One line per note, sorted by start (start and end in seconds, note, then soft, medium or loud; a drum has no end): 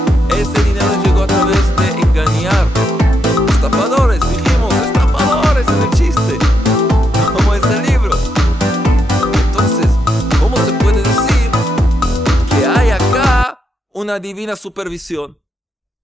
0.00 0.77 E3 medium
0.00 0.77 B3 medium
0.00 0.78 D4 medium
0.00 0.78 B4 medium
0.07 0.15 E2 loud
0.07 kick loud
0.07 closed hi-hat medium
0.07 ride medium
0.20 0.29 E1 soft
0.31 0.44 E1 medium
0.31 open hi-hat loud
0.31 ride medium
0.31 high woodblock medium
0.45 0.54 E2 soft
0.45 closed hi-hat medium
0.56 0.72 E2 medium
0.56 kick loud
0.56 snare loud
0.56 closed hi-hat medium
0.56 ride medium
0.80 0.89 G2 loud
0.80 1.01 F3 medium
0.80 1.01 B3 medium
0.80 1.01 D4 medium
0.80 1.01 G4 loud
0.80 open hi-hat loud
0.80 ride medium
0.94 closed hi-hat medium
1.04 1.17 G1 medium
1.04 1.19 F3 loud
1.04 1.19 B3 loud
1.04 1.19 D4 loud
1.04 1.19 A4 loud
1.04 kick loud
1.04 closed hi-hat medium
1.04 ride medium
1.18 1.27 G2 soft
1.18 closed hi-hat soft
1.29 1.37 G2 medium
1.29 1.75 F3 medium
1.29 1.75 B3 medium
1.29 1.75 D4 medium
1.29 1.75 G4 loud
1.29 open hi-hat loud
1.29 ride medium
1.42 1.51 G1 soft
1.42 closed hi-hat medium
1.42 high woodblock medium
1.53 1.62 G1 loud
1.53 kick loud
1.53 snare loud
1.53 closed hi-hat medium
1.53 ride medium
1.77 1.86 G2 medium
1.77 2.72 E3 medium
1.77 2.73 A3 medium
1.77 2.73 C4 medium
1.77 2.73 B4 medium
1.77 open hi-hat loud
1.77 ride medium
1.77 high woodblock medium
1.91 closed hi-hat medium
2.02 2.11 A1 loud
2.02 kick loud
2.02 closed hi-hat medium
2.02 ride medium
2.15 2.24 A2 soft
2.26 2.39 A2 medium
2.26 open hi-hat loud
2.26 ride medium
2.26 high woodblock medium
2.40 2.49 A1 soft
2.40 closed hi-hat medium
2.51 2.67 A1 medium
2.51 kick loud
2.51 snare loud
2.51 closed hi-hat medium
2.51 ride medium
2.75 2.84 A2 loud
2.75 2.96 E3 medium
2.75 2.96 A3 medium
2.75 2.96 C4 medium
2.75 2.97 G4 loud
2.75 open hi-hat loud
2.75 ride medium
2.89 closed hi-hat medium
2.99 3.12 A1 medium
2.99 3.14 E3 loud
2.99 3.14 A3 loud
2.99 3.14 C4 medium
2.99 3.14 A4 loud
2.99 kick loud
2.99 closed hi-hat medium
2.99 ride medium
3.13 3.22 A2 soft
3.13 closed hi-hat soft
3.24 3.32 A2 medium
3.24 3.70 E3 medium
3.24 3.70 A3 medium
3.24 3.70 C4 medium
3.24 3.70 G4 loud
3.24 open hi-hat loud
3.24 ride medium
3.37 3.46 A1 soft
3.37 closed hi-hat medium
3.37 high woodblock medium
3.48 3.57 A1 loud
3.48 kick loud
3.48 snare loud
3.48 closed hi-hat medium
3.48 ride medium
3.72 3.81 A2 medium
3.72 4.67 E3 medium
3.72 4.68 B3 medium
3.72 4.68 D4 medium
3.72 4.68 B4 medium
3.72 open hi-hat loud
3.72 ride medium
3.72 high woodblock medium
3.86 closed hi-hat medium
3.97 4.06 E2 loud
3.97 kick loud
3.97 closed hi-hat medium
3.97 ride medium
4.11 4.19 E1 soft
4.22 4.34 E1 medium
4.22 open hi-hat loud
4.22 ride medium
4.22 high woodblock medium
4.35 4.44 E2 soft
4.35 closed hi-hat medium
4.46 4.62 E2 medium
4.46 kick loud
4.46 snare loud
4.46 closed hi-hat medium
4.46 ride medium
4.70 4.79 G2 loud
4.70 4.91 F3 medium
4.70 4.91 B3 medium
4.70 4.92 D4 medium
4.70 4.92 G4 loud
4.70 open hi-hat loud
4.70 ride medium
4.84 closed hi-hat medium
4.94 5.08 G1 medium
4.94 5.09 F3 loud
4.94 5.09 B3 loud
4.94 5.09 D4 medium
4.94 5.10 A4 loud
4.94 kick loud
4.94 closed hi-hat medium
4.94 ride medium
5.08 5.17 G2 soft
5.08 closed hi-hat soft
5.19 5.28 G2 medium
5.19 5.65 F3 medium
5.19 5.65 B3 medium
5.19 5.65 D4 medium
5.19 5.65 G4 loud
5.19 snare soft
5.19 open hi-hat loud
5.19 ride medium
5.32 5.41 G1 soft
5.32 closed hi-hat medium
5.32 high woodblock medium
5.43 5.52 G1 medium
5.43 kick loud
5.43 snare loud
5.43 closed hi-hat medium
5.43 ride medium
5.67 5.84 G2 loud
5.67 6.62 E3 medium
5.67 6.63 A3 medium
5.67 6.63 C4 medium
5.67 6.63 B4 medium
5.67 open hi-hat loud
5.67 ride medium
5.67 high woodblock medium
5.81 closed hi-hat medium
5.92 6.01 A1 loud
5.92 kick loud
5.92 closed hi-hat medium
5.92 ride medium
6.05 6.14 A2 soft
6.17 6.29 A2 medium
6.17 open hi-hat loud
6.17 ride medium
6.17 high woodblock medium
6.30 6.39 A1 soft
6.30 closed hi-hat medium
6.41 6.57 A1 medium
6.41 kick loud
6.41 snare loud
6.41 closed hi-hat medium
6.41 ride medium
6.65 6.74 A2 loud
6.65 6.86 E3 medium
6.65 6.86 A3 medium
6.65 6.87 C4 medium
6.65 6.87 G4 loud
6.65 open hi-hat loud
6.65 ride medium
6.79 closed hi-hat medium
6.89 7.03 A1 medium
6.89 7.04 E3 loud
6.89 7.04 A3 medium
6.89 7.05 C4 loud
6.89 7.05 A4 loud
6.89 kick loud
6.89 closed hi-hat medium
6.89 ride medium
7.03 7.12 A2 soft
7.03 closed hi-hat soft
7.14 7.23 A2 medium
7.14 7.60 E3 medium
7.14 7.60 A3 medium
7.14 7.60 C4 medium
7.14 7.60 G4 medium
7.14 open hi-hat loud
7.14 ride medium
7.28 7.36 A1 soft
7.28 closed hi-hat medium
7.28 high woodblock medium
7.39 7.47 A1 loud
7.39 kick loud
7.39 snare loud
7.39 closed hi-hat medium
7.39 ride medium
7.62 7.71 A2 medium
7.62 8.57 E3 medium
7.62 8.58 B3 medium
7.62 8.58 D4 medium
7.62 8.58 B4 medium
7.62 open hi-hat loud
7.62 ride medium
7.62 high woodblock medium
7.76 closed hi-hat medium
7.88 7.96 E2 loud
7.88 kick loud
7.88 closed hi-hat medium
7.88 ride medium
8.01 8.10 E1 soft
8.12 8.25 E1 medium
8.12 open hi-hat loud
8.12 ride medium
8.12 high woodblock medium
8.25 8.34 E2 soft
8.25 closed hi-hat medium
8.36 8.52 E2 medium
8.36 kick loud
8.36 snare loud
8.36 closed hi-hat medium
8.36 ride medium
8.60 8.69 G2 loud
8.60 8.81 F3 medium
8.60 8.82 B3 medium
8.60 8.82 D4 medium
8.60 8.82 G4 loud
8.60 open hi-hat medium
8.60 ride medium
8.74 closed hi-hat medium
8.85 8.98 G1 medium
8.85 8.99 F3 loud
8.85 9.00 B3 medium
8.85 9.00 D4 loud
8.85 9.00 A4 loud
8.85 kick loud
8.85 closed hi-hat medium
8.85 ride medium
8.98 9.07 G2 soft
8.98 closed hi-hat soft
9.09 9.18 G2 medium
9.09 9.55 F3 medium
9.09 9.55 B3 medium
9.09 9.56 D4 medium
9.09 9.56 G4 medium
9.09 open hi-hat loud
9.09 ride medium
9.23 9.32 G1 soft
9.23 closed hi-hat medium
9.23 high woodblock medium
9.34 9.42 G1 medium
9.34 kick loud
9.34 snare loud
9.34 closed hi-hat medium
9.34 ride medium
9.57 9.67 G2 medium
9.57 10.53 E3 medium
9.57 10.53 A3 medium
9.57 10.53 C4 medium
9.57 10.53 B4 medium
9.57 open hi-hat medium
9.57 ride medium
9.57 high woodblock medium
9.72 closed hi-hat medium
9.83 9.91 A1 loud
9.83 kick loud
9.83 closed hi-hat medium
9.83 ride medium
9.96 10.05 A2 soft
10.07 10.20 A2 medium
10.07 open hi-hat loud
10.07 ride medium
10.07 high woodblock medium
10.20 10.29 A1 soft
10.20 closed hi-hat medium
10.31 10.48 A1 medium
10.31 kick loud
10.31 snare loud
10.31 closed hi-hat medium
10.31 ride medium
10.55 10.64 A2 loud
10.55 10.77 E3 medium
10.55 10.77 A3 medium
10.55 10.77 C4 medium
10.55 10.77 G4 loud
10.55 open hi-hat medium
10.55 ride medium
10.69 closed hi-hat medium
10.80 10.93 A1 medium
10.80 10.95 E3 loud
10.80 10.95 A3 loud
10.80 10.95 C4 loud
10.80 10.95 A4 loud
10.80 kick loud
10.80 closed hi-hat medium
10.80 ride medium
10.93 11.02 A2 soft
10.93 closed hi-hat soft
11.04 11.13 A2 loud
11.04 11.50 E3 medium
11.04 11.51 A3 medium
11.04 11.51 C4 medium
11.04 11.51 G4 medium
11.04 open hi-hat loud
11.04 ride medium
11.18 11.27 A1 soft
11.18 closed hi-hat medium
11.18 high woodblock medium
11.29 11.37 A1 loud
11.29 kick loud
11.29 snare loud
11.29 closed hi-hat medium
11.29 ride medium
11.53 11.62 A2 medium
11.53 12.48 E3 medium
11.53 12.48 B3 medium
11.53 12.48 D4 medium
11.53 12.49 B4 medium
11.53 open hi-hat medium
11.53 ride medium
11.53 high woodblock medium
11.67 closed hi-hat medium
11.78 11.86 E2 loud
11.78 kick loud
11.78 closed hi-hat medium
11.78 ride medium
11.91 12.00 E1 soft
11.91 closed hi-hat soft
12.02 12.15 E1 medium
12.02 open hi-hat loud
12.02 ride medium
12.02 high woodblock medium
12.15 12.24 E2 soft
12.15 closed hi-hat medium
12.26 12.43 E2 medium
12.26 kick loud
12.26 snare loud
12.26 closed hi-hat medium
12.26 ride medium
12.40 closed hi-hat soft
12.51 12.59 G2 loud
12.51 12.72 F3 medium
12.51 12.72 B3 medium
12.51 12.72 D4 medium
12.51 12.72 G4 loud
12.51 open hi-hat medium
12.51 ride medium
12.64 closed hi-hat medium
12.75 12.88 G1 medium
12.75 12.90 F3 loud
12.75 12.90 B3 loud
12.75 12.90 D4 loud
12.75 12.90 A4 loud
12.75 kick loud
12.75 closed hi-hat medium
12.75 ride medium
12.88 12.97 G2 soft
12.88 closed hi-hat soft
12.99 13.12 G2 medium
12.99 13.43 F3 medium
12.99 13.43 B3 medium
12.99 13.43 D4 medium
12.99 13.43 G4 loud
12.99 snare soft
12.99 open hi-hat loud
12.99 ride medium
13.13 13.22 G1 soft
13.13 closed hi-hat medium
13.13 high woodblock medium
13.24 13.43 G1 medium
13.24 kick loud
13.24 snare loud
13.24 closed hi-hat medium
13.24 ride medium